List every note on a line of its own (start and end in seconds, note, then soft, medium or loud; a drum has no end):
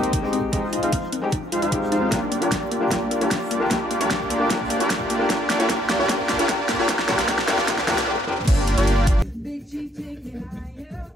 0.00 0.32 G#3 medium
0.00 0.20 A#3 loud
0.00 0.21 C4 medium
0.00 0.21 D#4 medium
0.00 0.32 D#4 medium
0.00 0.21 G4 loud
0.00 0.32 G4 medium
0.00 0.32 C5 medium
0.00 0.32 D#5 loud
0.00 closed hi-hat medium
0.00 riser medium
0.13 0.16 D#4 medium
0.13 kick medium
0.13 closed hi-hat medium
0.22 0.50 G#3 medium
0.22 0.50 C4 medium
0.22 0.51 D#4 medium
0.22 0.51 G4 medium
0.33 0.37 C4 medium
0.33 closed hi-hat medium
0.52 0.58 G#3 medium
0.52 0.81 G#3 loud
0.52 0.58 C4 medium
0.52 0.55 C4 medium
0.52 0.81 D#4 medium
0.52 0.58 D#4 medium
0.52 0.81 F4 medium
0.52 0.59 G4 loud
0.52 0.81 C5 medium
0.52 0.81 D#5 loud
0.52 kick loud
0.52 closed hi-hat medium
0.73 0.75 D#4 medium
0.73 closed hi-hat medium
0.82 0.88 G#3 medium
0.82 1.03 G#3 medium
0.82 0.88 C4 medium
0.82 1.03 D#4 medium
0.82 0.88 D#4 medium
0.82 1.03 F4 medium
0.82 0.89 F4 medium
0.82 1.04 C5 medium
0.82 1.03 F5 medium
0.82 closed hi-hat medium
0.93 0.97 C4 medium
0.93 kick medium
0.93 closed hi-hat medium
1.12 1.15 C4 medium
1.12 closed hi-hat medium
1.22 1.27 G#3 medium
1.22 1.28 C4 medium
1.22 1.28 D#4 medium
1.22 1.28 G4 medium
1.32 1.35 D#4 medium
1.32 kick medium
1.32 closed hi-hat medium
1.52 1.60 G#3 medium
1.52 1.60 D#4 medium
1.52 1.56 F4 medium
1.52 1.60 F4 medium
1.52 1.60 C5 medium
1.52 1.60 F5 loud
1.52 closed hi-hat medium
1.62 1.90 G#3 medium
1.62 1.90 D#4 medium
1.62 1.90 F4 medium
1.62 1.68 F4 medium
1.62 1.90 C5 medium
1.62 1.90 F5 loud
1.62 closed hi-hat medium
1.71 2.09 G#3 medium
1.71 2.09 C4 medium
1.71 2.10 D#4 medium
1.71 1.76 F4 medium
1.71 2.10 G4 medium
1.71 kick medium
1.71 closed hi-hat medium
1.92 2.10 G#3 loud
1.92 1.96 D#4 loud
1.92 2.10 D#4 medium
1.92 2.10 F4 medium
1.92 2.10 C5 medium
1.92 2.10 F5 loud
1.92 closed hi-hat medium
2.02 2.08 C4 medium
2.11 2.17 A#3 medium
2.11 2.16 A#3 medium
2.11 2.40 A#3 medium
2.11 2.17 D4 medium
2.11 2.40 D4 medium
2.11 2.40 F4 medium
2.11 2.17 F4 medium
2.11 2.40 G4 medium
2.11 2.18 G4 medium
2.11 2.40 D5 medium
2.11 kick loud
2.11 snare soft
2.11 closed hi-hat medium
2.32 2.34 A#3 medium
2.32 closed hi-hat medium
2.41 2.47 A#3 medium
2.41 2.90 A#3 medium
2.41 2.47 D4 medium
2.41 2.90 D4 medium
2.41 2.44 F4 medium
2.41 2.90 F4 medium
2.41 2.47 F4 medium
2.41 2.90 G4 medium
2.41 2.48 G4 medium
2.41 2.90 D5 medium
2.41 closed hi-hat medium
2.52 2.54 D4 medium
2.52 kick loud
2.52 snare soft
2.52 closed hi-hat medium
2.71 2.75 A#3 medium
2.71 closed hi-hat medium
2.81 2.86 A#3 medium
2.81 2.87 D4 medium
2.81 2.87 F4 medium
2.81 2.87 G4 medium
2.90 2.96 A#3 medium
2.90 3.19 A#3 medium
2.90 2.95 A#3 medium
2.90 2.97 D4 medium
2.90 3.19 D4 medium
2.90 3.19 F4 medium
2.90 2.97 F4 medium
2.90 3.19 G4 medium
2.90 2.97 G4 medium
2.90 3.19 D5 medium
2.90 kick loud
2.90 snare medium
2.90 closed hi-hat medium
3.11 3.14 A#3 medium
3.11 closed hi-hat medium
3.20 3.26 A#3 medium
3.20 3.69 A#3 medium
3.20 3.26 D4 medium
3.20 3.69 D4 medium
3.20 3.69 F4 medium
3.20 3.24 F4 medium
3.20 3.27 F4 medium
3.20 3.69 G4 medium
3.20 3.27 G4 medium
3.20 3.69 D5 medium
3.20 closed hi-hat medium
3.31 3.34 D4 medium
3.31 kick loud
3.31 snare medium
3.31 closed hi-hat medium
3.51 3.55 A#3 medium
3.51 closed hi-hat medium
3.60 3.66 A#3 medium
3.60 3.66 D4 medium
3.60 3.66 F4 medium
3.60 3.67 G4 loud
3.70 3.76 A#3 medium
3.70 3.75 A#3 medium
3.70 3.98 A#3 medium
3.70 3.76 D4 medium
3.70 3.98 D4 medium
3.70 3.98 F4 medium
3.70 3.76 F4 medium
3.70 3.98 G4 medium
3.70 3.77 G4 loud
3.70 3.98 D5 medium
3.70 kick loud
3.70 snare medium
3.70 closed hi-hat medium
3.91 3.93 A#3 medium
3.91 closed hi-hat medium
4.00 4.06 A#3 medium
4.00 4.49 A#3 medium
4.00 4.06 D4 medium
4.00 4.49 D4 medium
4.00 4.49 F4 medium
4.00 4.03 F4 medium
4.00 4.06 F4 medium
4.00 4.49 G4 medium
4.00 4.07 G4 medium
4.00 4.49 D5 medium
4.00 closed hi-hat medium
4.10 4.13 D4 medium
4.10 kick loud
4.10 snare medium
4.10 closed hi-hat medium
4.30 4.34 A#3 medium
4.30 closed hi-hat medium
4.40 4.45 A#3 medium
4.40 4.46 D4 medium
4.40 4.46 F4 medium
4.40 4.46 G4 medium
4.49 4.55 A#3 medium
4.49 4.54 A#3 medium
4.49 4.78 A#3 medium
4.49 4.55 D4 medium
4.49 4.78 D4 medium
4.49 4.78 F4 medium
4.49 4.56 F4 medium
4.49 4.78 G4 medium
4.49 4.56 G4 loud
4.49 4.78 D5 medium
4.49 kick loud
4.49 snare medium
4.49 closed hi-hat medium
4.70 4.73 A#3 medium
4.70 closed hi-hat medium
4.79 4.85 A#3 medium
4.79 5.28 A#3 medium
4.79 4.85 D4 medium
4.79 5.28 D4 medium
4.79 4.83 F4 medium
4.79 5.28 F4 medium
4.79 4.86 F4 medium
4.79 5.28 G4 medium
4.79 4.86 G4 medium
4.79 5.28 D5 medium
4.79 closed hi-hat medium
4.90 4.92 D4 medium
4.90 kick loud
4.90 snare medium
4.90 closed hi-hat medium
5.10 5.14 A#3 medium
5.10 closed hi-hat medium
5.19 5.25 A#3 medium
5.19 5.25 D4 medium
5.19 5.25 F4 medium
5.19 5.26 G4 loud
5.29 5.35 A#3 medium
5.29 5.57 A#3 medium
5.29 5.34 A#3 medium
5.29 5.35 D4 medium
5.29 5.57 D4 medium
5.29 5.57 F4 medium
5.29 5.35 F4 medium
5.29 5.57 G4 medium
5.29 5.36 G4 loud
5.29 5.57 D5 medium
5.29 kick loud
5.29 snare medium
5.29 closed hi-hat medium
5.50 5.52 A#3 medium
5.50 snare medium
5.50 closed hi-hat medium
5.59 5.64 A#3 medium
5.59 5.68 A#3 medium
5.59 5.65 D4 medium
5.59 5.68 D4 medium
5.59 5.68 F4 medium
5.59 5.62 F4 medium
5.59 5.65 F4 medium
5.59 5.68 G4 medium
5.59 5.65 G4 medium
5.59 5.68 D5 loud
5.59 closed hi-hat medium
5.69 5.74 A#3 loud
5.69 5.97 A#3 medium
5.69 5.73 A#3 medium
5.69 5.75 D4 medium
5.69 5.97 D4 medium
5.69 5.97 F4 medium
5.69 5.75 F4 medium
5.69 5.97 G4 medium
5.69 5.75 G4 loud
5.69 5.97 D5 medium
5.69 kick loud
5.69 snare medium
5.69 closed hi-hat medium
5.89 5.92 A#3 medium
5.89 snare medium
5.89 closed hi-hat medium
5.99 6.04 A#3 medium
5.99 6.08 A#3 medium
5.99 6.05 D4 medium
5.99 6.08 D4 medium
5.99 6.02 F4 medium
5.99 6.08 F4 medium
5.99 6.05 F4 medium
5.99 6.08 G4 medium
5.99 6.05 G4 medium
5.99 6.08 D5 medium
6.08 6.14 A#3 medium
6.08 6.37 A#3 medium
6.08 6.13 A#3 medium
6.08 6.14 D4 medium
6.08 6.37 D4 medium
6.08 6.37 F4 medium
6.08 6.15 F4 medium
6.08 6.37 G4 medium
6.08 6.15 G4 loud
6.08 6.37 D5 medium
6.08 kick loud
6.08 snare medium
6.08 closed hi-hat medium
6.29 6.32 A#3 medium
6.29 snare medium
6.29 closed hi-hat medium
6.38 6.44 A#3 medium
6.38 6.47 A#3 medium
6.38 6.44 D4 medium
6.38 6.47 D4 medium
6.38 6.47 F4 medium
6.38 6.42 F4 medium
6.38 6.45 F4 medium
6.38 6.47 G4 medium
6.38 6.45 G4 medium
6.38 6.47 D5 medium
6.38 closed hi-hat medium
6.48 6.54 A#3 loud
6.48 6.53 A#3 medium
6.48 6.77 A#3 medium
6.48 6.54 D4 medium
6.48 6.77 D4 medium
6.48 6.77 F4 medium
6.48 6.55 F4 medium
6.48 6.77 G4 medium
6.48 6.55 G4 loud
6.48 6.77 D5 medium
6.48 kick loud
6.48 snare medium
6.48 closed hi-hat medium
6.69 6.71 A#3 medium
6.69 snare medium
6.69 closed hi-hat medium
6.78 6.84 A#3 medium
6.78 6.87 A#3 medium
6.78 6.84 D4 medium
6.78 6.87 D4 medium
6.78 6.87 F4 medium
6.78 6.81 F4 medium
6.78 6.84 F4 medium
6.78 6.87 G4 medium
6.78 6.85 G4 medium
6.78 6.87 D5 loud
6.88 6.94 A#3 medium
6.88 7.07 A#3 medium
6.88 6.93 A#3 medium
6.88 6.94 D4 medium
6.88 7.07 D4 medium
6.88 7.07 F4 medium
6.88 6.94 F4 medium
6.88 7.07 G4 medium
6.88 6.95 G4 loud
6.88 7.07 D5 medium
6.88 kick loud
6.88 snare medium
6.88 closed hi-hat medium
6.99 snare medium
7.08 7.13 A#3 medium
7.08 7.27 A#3 medium
7.08 7.13 A#3 medium
7.08 7.14 D4 medium
7.08 7.27 D4 medium
7.08 7.27 F4 medium
7.08 7.14 F4 medium
7.08 7.27 G4 medium
7.08 7.15 G4 loud
7.08 7.27 D5 medium
7.08 snare medium
7.08 closed hi-hat medium
7.19 snare medium
7.19 closed hi-hat medium
7.28 7.33 A#3 loud
7.28 7.47 A#3 medium
7.28 7.32 A#3 medium
7.28 7.34 D4 medium
7.28 7.47 D4 medium
7.28 7.47 F4 medium
7.28 7.34 F4 medium
7.28 7.47 G4 medium
7.28 7.34 G4 loud
7.28 7.47 D5 medium
7.28 kick loud
7.28 snare medium
7.28 closed hi-hat medium
7.39 snare medium
7.48 7.53 A#3 loud
7.48 7.67 A#3 medium
7.48 7.52 A#3 medium
7.48 7.54 D4 medium
7.48 7.67 D4 medium
7.48 7.67 F4 medium
7.48 7.54 F4 medium
7.48 7.67 G4 medium
7.48 7.54 G4 loud
7.48 7.67 D5 medium
7.48 snare loud
7.48 closed hi-hat medium
7.58 snare medium
7.67 7.73 A#3 medium
7.67 7.87 A#3 medium
7.67 7.72 A#3 medium
7.67 7.73 D4 medium
7.67 7.87 D4 medium
7.67 7.86 F4 medium
7.67 7.74 F4 medium
7.67 7.87 G4 medium
7.67 7.74 G4 loud
7.67 7.86 D5 loud
7.67 kick loud
7.67 snare loud
7.67 closed hi-hat medium
7.78 snare medium
7.87 7.93 A#3 loud
7.87 8.06 A#3 medium
7.87 7.92 A#3 medium
7.87 7.93 D4 loud
7.87 8.06 D4 medium
7.87 8.06 F4 medium
7.87 7.94 F4 medium
7.87 8.06 G4 medium
7.87 7.94 G4 loud
7.87 8.06 D5 medium
7.87 snare loud
7.87 closed hi-hat medium
7.98 snare medium
7.98 closed hi-hat medium
8.07 8.13 A#3 loud
8.07 8.13 D4 medium
8.07 8.13 F4 medium
8.07 8.14 G4 loud
8.27 8.33 A#3 loud
8.27 8.33 D4 medium
8.27 8.33 F4 medium
8.27 8.34 G4 loud
8.48 8.76 G1 loud
8.48 8.75 A#3 medium
8.48 8.75 D4 medium
8.48 8.75 F4 medium
8.48 8.75 G4 medium
8.48 8.75 D5 medium
8.48 kick loud
8.48 closed hi-hat medium
8.48 crash loud
8.67 closed hi-hat medium
8.77 9.22 G1 loud
8.77 9.22 A#3 medium
8.77 9.22 D4 medium
8.77 9.22 F4 medium
8.77 9.22 G4 medium
8.77 9.22 D5 loud
8.77 closed hi-hat medium
8.87 closed hi-hat medium
9.07 kick loud
9.07 closed hi-hat medium